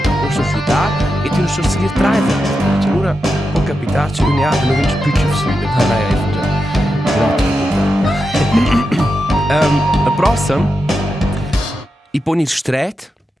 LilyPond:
<<
  \new Staff \with { instrumentName = "Lead electric guitar" } { \time 4/4 \key g \phrygian \tempo 4 = 94 bes'16 g'16 f'16 d'16 d'2~ d'8 r8 | r2 r8 c'''16 bes''16 g''16 f''16 d''16 c''16 | bes'16 g'16 f'16 d'16 d'2~ d'8 r8 | r8 f''16 g''8 c'''16 d'''16 r16 d'''8 bes''4.~ |
bes''4. r2 r8 | }
  \new Staff \with { instrumentName = "Overdriven electric guitar" } { \clef bass \time 4/4 \key g \phrygian <g, d>8 <g, d>8 <g, d>8 <g, d>8 <g, d>8 <g, d>8 <c g c'>8 <cis gis cis'>8 | <g, d g>8 <g, d>8 <g, d>8 <g, d>8 <g, d>8 <g, d>8 <g, d>8 <g, d>8 | <g, d>8 <g, d>8 <g, d>8 <g, d>8 <g, d>8 <g, d>8 <d a d'>8 <cis gis cis'>8 | <g, d g>8 <g, d>8 <g, d>8 <g, d>8 <g, d>8 <g, d>8 <g, d>8 <g, d>8 |
<g, d>8 <g, d>8 <g, d>8 <g, d>8 r2 | }
  \new Staff \with { instrumentName = "Overdriven electric guitar" } { \clef bass \time 4/4 \key g \phrygian <g, d>8 <g, d>8 <g, d>8 <g, d>8 <g, d>8 <g, d>8 <c g c'>8 <cis gis cis'>8 | <g, d g>8 <g, d>8 <g, d>8 <g, d>8 <g, d>8 <g, d>8 <g, d>8 <g, d>8 | <g, d>8 <g, d>8 <g, d>8 <g, d>8 <g, d>8 <g, d>8 <d a d'>8 <cis gis cis'>8 | <g, d g>8 <g, d>8 <g, d>8 <g, d>8 <g, d>8 <g, d>8 <g, d>8 <g, d>8 |
<g, d>8 <g, d>8 <g, d>8 <g, d>8 r2 | }
  \new Staff \with { instrumentName = "Fingered electric bass" } { \clef bass \time 4/4 \key g \phrygian g,,8 g,,8 g,,8 g,,8 g,,8 g,,8 c,8 cis,8 | g,,8 g,,8 g,,4 g,,8 g,,8 g,,4 | g,,8 g,,8 g,,8 g,,8 g,,8 c,8 d,8 cis,8 | g,,8 g,,8 g,,4 g,,8 g,,8 g,,4 |
g,,8 g,,8 g,,8 g,,8 r2 | }
  \new DrumStaff \with { instrumentName = "Drums" } \drummode { \time 4/4 <cymc bd>4 <cymc sn>8 bd8 cymc8 bd8 bd16 sn16 sn16 sn16 | cymc4 <cymc sn>8 bd8 cymc8 bd8 <cymc sn>8 bd8 | <cymc bd>4 <cymc sn>8 bd8 cymc8 bd8 <cymc sn>8 <cymc bd>8 | cymc4 <cymc sn>8 bd8 cymc8 bd8 <cymc sn>8 bd8 |
<cymc bd>4 <cymc sn>8 bd8 <cymc bd>4 r4 | }
>>